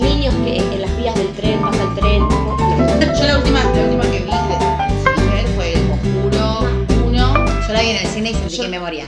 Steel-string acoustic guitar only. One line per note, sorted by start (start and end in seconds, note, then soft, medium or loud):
0.01 0.12 D3 medium
0.01 0.12 G3 medium
0.01 0.13 C4 medium
0.01 0.13 D4 medium
0.01 0.13 G4 medium
0.30 0.50 G3 medium
0.30 0.50 B3 medium
0.30 0.50 E4 medium
0.30 0.50 G4 medium
0.59 0.70 G3 medium
0.59 0.70 B3 medium
0.59 0.70 E4 medium
0.59 0.70 G4 medium
0.86 1.06 G3 soft
0.86 1.06 B3 medium
0.86 1.06 E4 medium
0.86 1.07 G4 medium
1.15 1.27 G3 medium
1.15 1.27 B3 medium
1.15 1.27 E4 medium
1.15 1.27 G4 medium
1.44 1.64 C3 medium
1.44 1.64 D#3 medium
1.44 1.64 G3 medium
1.44 1.64 C4 medium
1.44 1.64 G4 medium
1.44 1.65 A4 medium
1.72 1.84 C3 medium
1.72 1.84 D#3 medium
1.72 1.84 G3 medium
1.72 1.84 C4 medium
1.72 1.84 G4 medium
1.72 1.84 A4 medium
2.01 2.21 C3 medium
2.01 2.21 D#3 medium
2.01 2.21 G3 medium
2.01 2.22 C4 medium
2.01 2.22 G4 medium
2.01 2.22 A4 medium
2.31 2.42 C3 medium
2.31 2.42 D#3 medium
2.31 2.42 G3 medium
2.31 2.42 C4 medium
2.31 2.42 G4 medium
2.31 2.42 A4 medium
2.58 2.78 D3 medium
2.58 2.78 A3 medium
2.58 2.79 C4 medium
2.58 2.79 F#4 medium
2.58 2.79 A4 medium
2.87 2.99 D3 medium
2.87 2.99 A3 medium
2.87 2.99 C4 medium
2.87 2.99 F#4 medium
2.87 2.99 A4 medium
3.17 3.36 D3 soft
3.17 3.36 A3 medium
3.17 3.37 C4 medium
3.17 3.37 F#4 medium
3.17 3.36 A4 medium
3.45 3.56 D3 medium
3.45 3.56 A3 medium
3.45 3.56 C4 medium
3.45 3.57 F#4 medium
3.45 3.57 A4 medium
3.74 3.93 G3 medium
3.74 3.94 B3 medium
3.74 3.94 E4 medium
3.74 3.94 G4 medium
4.02 4.13 G3 medium
4.02 4.13 B3 medium
4.02 4.13 E4 medium
4.02 4.14 G4 medium
4.31 4.51 G3 soft
4.31 4.51 B3 medium
4.31 4.51 E4 medium
4.31 4.51 G4 medium
4.59 4.71 G3 medium
4.59 4.71 B3 medium
4.59 4.71 E4 medium
4.59 4.71 G4 medium
4.88 5.08 D3 medium
4.88 5.08 F#3 medium
4.88 5.08 B3 medium
4.88 5.09 D4 medium
4.88 5.09 G4 medium
5.16 5.28 D3 medium
5.16 5.28 F#3 medium
5.16 5.28 B3 medium
5.16 5.28 D4 medium
5.16 5.28 G4 medium
5.46 5.66 D3 medium
5.46 5.65 F#3 soft
5.46 5.66 B3 medium
5.46 5.66 D4 medium
5.46 5.66 G4 medium
5.75 5.86 D3 medium
5.75 5.86 F#3 medium
5.75 5.86 B3 medium
5.75 5.86 D4 medium
5.75 5.86 G4 medium
6.03 6.23 C3 medium
6.03 6.23 G3 medium
6.03 6.23 B3 medium
6.03 6.24 E4 medium
6.03 6.24 G4 medium
6.32 6.43 C3 medium
6.32 6.43 G3 medium
6.32 6.43 B3 medium
6.32 6.43 E4 medium
6.32 6.43 G4 medium
6.60 6.80 C3 medium
6.60 6.80 G3 medium
6.60 6.80 B3 medium
6.60 6.81 E4 medium
6.60 6.81 G4 medium
6.88 7.00 C3 medium
6.88 7.00 G3 medium
6.88 7.00 B3 medium
6.88 7.00 E4 medium
6.88 7.01 G4 medium
7.18 7.37 G3 medium
7.18 7.38 B3 medium
7.18 7.38 E4 medium
7.18 7.38 G4 medium
7.46 7.58 G3 medium
7.46 7.58 B3 medium
7.46 7.58 E4 medium
7.46 7.58 G4 medium
7.75 7.95 G3 medium
7.75 7.95 B3 medium
7.75 7.95 E4 medium
7.75 7.95 G4 medium
8.04 8.15 G3 medium
8.04 8.15 B3 medium
8.04 8.15 E4 medium
8.04 8.15 G4 medium
8.33 8.50 D3 medium
8.33 8.50 G3 medium
8.33 8.50 C4 medium
8.33 8.50 D4 medium
8.33 8.50 G4 medium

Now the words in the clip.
niños que eh, en las vías del tren pasa el tren, como no. Sí. Yo la última, la última que vi, que decidí ver fue El Conjuro No. 1. Yo la vi en el cine y sentí Yo- que me moría.